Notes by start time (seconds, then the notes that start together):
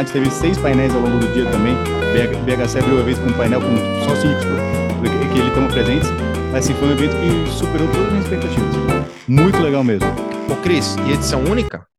Already playing: C3 F4
0.09 high conga, high timbale, maracas
0.17 G#3 C4 D#4 G4
0.25 D#3 G4, high bongo, high conga, high timbale, short guiro, claves, maracas
0.41 C2, high conga, short guiro, maracas
0.57 F3 G#4, high bongo, high conga, high timbale, long guiro, maracas
0.65 G#3 C4 D#4 G4
0.73 high conga, high timbale, claves, maracas
0.89 B1 D#3 G4, high bongo, low bongo, high conga, short guiro, maracas
1.05 F3 G#3 C4 D#4 G4 B4, high timbale, short guiro, maracas
1.21 high bongo, high conga, high timbale, long guiro, claves, maracas
1.37 high bongo, high conga, maracas
1.46 A3 B3 D4 F4
1.53 F3 A4, high bongo, high conga, high timbale, short guiro, maracas
1.69 E2, high conga, short guiro, maracas
1.85 E3 G#4, high bongo, high conga, high timbale, long guiro, claves, maracas
1.93 G#3 B3 D4 F4
2.01 G#3 B4, high bongo, high conga, maracas
2.17 A1, high bongo, low bongo, high conga, high timbale, short guiro, maracas
2.33 G#3 B3 D4 F4, high bongo, high conga, high timbale, short guiro, claves, maracas
2.49 E3 G4, high bongo, high conga, high timbale, long guiro, maracas
2.65 high conga, high timbale, maracas
2.74 B3 C4 D4 G4
2.81 E3 A4, high bongo, high conga, high timbale, short guiro, claves, maracas
2.97 E2, high conga, short guiro, maracas
3.07 F3 A#4
3.12 G3 B4, high bongo, high conga, high timbale, long guiro, maracas
3.21 B3 C4 D4 G4
3.29 high conga, high timbale, claves, maracas
3.45 G2 E3 A4, high bongo, low bongo, high conga, short guiro, maracas
3.61 A#3 B3 C4 D4 G4 D5, high timbale, short guiro, maracas
3.76 high bongo, high conga, high timbale, long guiro, claves, maracas
3.93 high conga, maracas
4.01 A#3 D4 F4 A4
4.09 G3 C5, high bongo, high conga, high timbale, short guiro, maracas
4.25 F#2, high bongo, high conga, short guiro, maracas
4.40 F#3 A#4, high conga, high timbale, long guiro, claves, maracas
4.50 A#3 C#4 E4 G#4
4.56 A#3 C#5, low bongo, high conga, maracas
4.73 F2, low bongo, high conga, low timbale, short guiro, maracas
4.89 A#3 C#4 E4 G#4, low bongo, low timbale, short guiro, claves, maracas
5.05 D3 G4, high bongo, high conga, high timbale, long guiro, maracas
5.21 high conga, high timbale, maracas
5.30 A3 C4 D4 G4
5.37 F3 A4, high bongo, high conga, high timbale, short guiro, claves, maracas
5.53 C2, high conga, short guiro, maracas
5.69 G3 B4, high bongo, high conga, high timbale, long guiro, maracas
5.77 A3 C4 D4 G4
5.86 high conga, high timbale, claves, maracas
6.01 E2 F3 A4, high bongo, low bongo, high conga, short guiro, maracas
6.18 A3 C4 D4 G4 C5, high timbale, short guiro, maracas
6.34 E3 G4, high bongo, high conga, high timbale, long guiro, claves, maracas
6.50 high bongo, high conga, maracas
6.58 G#3 C4 D4 G4
6.65 E3 G#4, high bongo, high conga, high timbale, short guiro, maracas
6.82 E2, high conga, short guiro, maracas
6.98 G3 A#4, high bongo, high conga, high timbale, long guiro, claves, maracas
7.06 G#3 C4 D4 G4
7.13 high bongo, high conga, maracas
7.29 A1 E3 G#4, high bongo, low bongo, high conga, high timbale, low timbale, short guiro, maracas
7.45 G#3 C4 D4 G4, high bongo, high conga, high timbale, short guiro, claves, maracas
7.61 E3 G4, high bongo, high conga, high timbale, long guiro, maracas
7.78 high conga, high timbale, maracas
7.86 B3 C4 E4 G4
7.93 E3 A4, high bongo, high conga, high timbale, short guiro, claves, maracas
8.09 E2, high conga, short guiro, maracas
8.18 F3 A#4
8.24 G3 B4, high bongo, high conga, high timbale, long guiro, maracas
8.33 B3 C4 E4 G4
8.41 high conga, high timbale, claves, maracas
8.57 D2 E3 G4, high bongo, low bongo, high conga, low timbale, short guiro, maracas
8.72 B3 C4 E4 G4, high conga, high timbale, short guiro, maracas
8.88 D2 F3 C4 D4 F4 A4, high bongo, high conga, high timbale, long guiro, claves, maracas
9.36 D2 F3 C4 D4 F4 A4, high bongo, high conga, high timbale, long guiro, claves, maracas
9.52 G1 D3 G3 B3 D4 G4, high bongo, high conga, high timbale, long guiro, claves, maracas
10.00 G1 D3 G3 B3 D4 G4, high bongo, high conga, high timbale, long guiro, claves, maracas
10.16 G3 A3 D4 E4, high bongo, high conga, high timbale, long guiro, maracas
10.32 high conga, high timbale, maracas
10.49 G4, high bongo, high conga, high timbale, short guiro, claves, maracas
10.65 G2, high conga, short guiro, maracas
10.73 G3 A3 D4 E4
10.81 high bongo, high conga, high timbale, long guiro, maracas
10.97 G3 A3 D4 E4, high conga, high timbale, claves, maracas
11.13 C#2, high bongo, low bongo, high conga, low timbale, short guiro, maracas
11.21 G3 A3 D4 E4
11.29 high conga, high timbale, short guiro, maracas
11.45 G#4, high bongo, high conga, high timbale, long guiro, claves, maracas
11.62 high bongo, high conga, maracas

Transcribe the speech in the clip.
A gente teve seis painéis ao longo do dia também. BH BHC abriu o evento com um painel com só síndicos pro- que, que ele estavam presentes. Mas, assim, foi um evento que superou todas as minhas expectativas. Muito legal mesmo. Ô, Cris, e edição única?